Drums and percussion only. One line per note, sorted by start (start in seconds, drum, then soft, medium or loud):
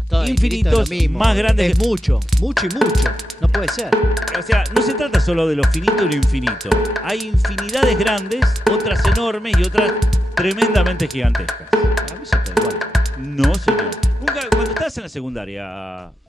0.13 kick medium
0.27 closed hi-hat soft
0.37 kick loud
0.37 closed hi-hat medium
0.51 closed hi-hat soft
0.62 kick medium
0.70 kick medium
0.75 kick medium
0.75 closed hi-hat soft
0.86 closed hi-hat medium
1.00 kick loud
1.00 closed hi-hat soft
1.24 kick loud
1.24 closed hi-hat medium
1.49 kick loud
1.49 closed hi-hat soft
1.73 kick medium
1.73 closed hi-hat soft
1.76 closed hi-hat soft
1.80 closed hi-hat soft
1.84 closed hi-hat medium
1.97 closed hi-hat soft
2.08 kick loud
2.22 closed hi-hat soft
2.29 kick loud
2.29 closed hi-hat soft
2.33 closed hi-hat medium
2.37 closed hi-hat soft
2.57 percussion blips medium
2.71 closed hi-hat medium
2.81 cross-stick loud
2.81 closed hi-hat soft
2.86 closed hi-hat soft
2.89 closed hi-hat soft
2.95 kick loud
2.95 closed hi-hat medium
2.98 closed hi-hat medium
3.02 closed hi-hat medium
3.02 percussion blips medium
3.19 closed hi-hat medium
3.30 closed hi-hat medium
3.44 kick loud
3.54 percussion blips medium
3.68 closed hi-hat medium
3.68 percussion blips medium
3.79 closed hi-hat medium
3.93 cross-stick loud
4.03 kick loud
4.17 closed hi-hat medium
4.17 percussion blips soft
4.22 percussion blips soft
4.28 closed hi-hat medium
4.28 percussion blips soft
4.35 percussion blips medium
4.52 kick loud
4.52 percussion blips medium
4.66 closed hi-hat medium
4.76 cross-stick loud
4.76 closed hi-hat medium
4.90 closed hi-hat soft
5.14 kick loud
5.14 closed hi-hat medium
5.14 percussion blips medium
5.63 kick loud
5.63 closed hi-hat medium
5.63 percussion blips medium
5.74 closed hi-hat medium
5.88 cross-stick loud
5.98 percussion blips medium
6.12 closed hi-hat medium
6.23 kick loud
6.23 closed hi-hat medium
6.47 percussion blips medium
6.61 closed hi-hat medium
6.72 kick loud
6.72 cross-stick loud
6.72 closed hi-hat medium
6.85 closed hi-hat soft
6.96 percussion blips soft
7.10 closed hi-hat medium
7.20 closed hi-hat medium
7.34 kick loud
7.45 percussion blips soft
7.58 closed hi-hat medium
7.58 percussion blips soft
7.69 closed hi-hat medium
7.74 closed hi-hat medium
7.77 closed hi-hat soft
7.83 kick loud
7.83 cross-stick loud
7.83 closed hi-hat soft
7.85 closed hi-hat soft
7.90 closed hi-hat soft
8.07 closed hi-hat medium
8.07 percussion blips medium
8.18 closed hi-hat medium
8.32 closed hi-hat soft
8.42 kick loud
8.42 percussion blips medium
8.56 closed hi-hat medium
8.67 cross-stick loud
8.67 closed hi-hat medium
8.80 closed hi-hat soft
8.91 kick soft
8.91 percussion blips soft
8.96 kick medium
8.96 percussion blips soft
8.99 kick medium
8.99 percussion blips soft
9.05 kick medium
9.05 closed hi-hat medium
9.05 percussion blips medium
9.07 kick medium
9.07 percussion blips soft
9.12 kick loud
9.12 closed hi-hat medium
9.12 percussion blips soft
9.53 kick loud
9.53 closed hi-hat medium
9.53 percussion blips soft
9.64 closed hi-hat medium
9.78 cross-stick loud
9.89 percussion blips soft
10.02 kick loud
10.02 closed hi-hat medium
10.13 kick loud
10.13 closed hi-hat medium
10.37 percussion blips medium
10.51 closed hi-hat medium
10.62 cross-stick loud
10.62 closed hi-hat medium
10.75 kick loud
10.75 closed hi-hat soft
10.86 percussion blips soft
11.00 closed hi-hat medium
11.11 closed hi-hat medium
11.24 kick loud
11.35 percussion blips soft
11.49 closed hi-hat soft
11.49 percussion blips medium
11.73 cross-stick loud
11.84 kick loud
11.97 closed hi-hat medium
11.97 percussion blips medium
12.08 closed hi-hat medium
12.33 kick loud
12.33 percussion blips medium
12.46 closed hi-hat medium
12.57 cross-stick loud
12.57 closed hi-hat medium
12.62 closed hi-hat soft
12.65 closed hi-hat soft
12.71 closed hi-hat soft
12.81 percussion blips medium
12.95 kick loud
12.95 closed hi-hat medium
12.95 percussion blips medium
13.06 closed hi-hat medium
13.44 kick loud
13.44 closed hi-hat medium
13.44 percussion blips medium
13.54 closed hi-hat medium
13.68 cross-stick loud
13.79 percussion blips medium
13.92 closed hi-hat medium
14.03 kick loud
14.03 closed hi-hat medium
14.28 percussion blips medium
14.41 closed hi-hat medium
14.52 kick loud
14.52 cross-stick loud
14.52 closed hi-hat medium
14.66 closed hi-hat soft
14.76 percussion blips medium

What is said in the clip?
infinitos mismo. más grandes Es que- mucho, mucho y mucho. No puede ser. O sea, no se trata solo de lo finito y lo infinito. Hay infinidades grandes, otras enormes y otras tremendamente gigantescas. Para mí son todos iguales. No, señor. Nunca, cuando estabas en la secundaria,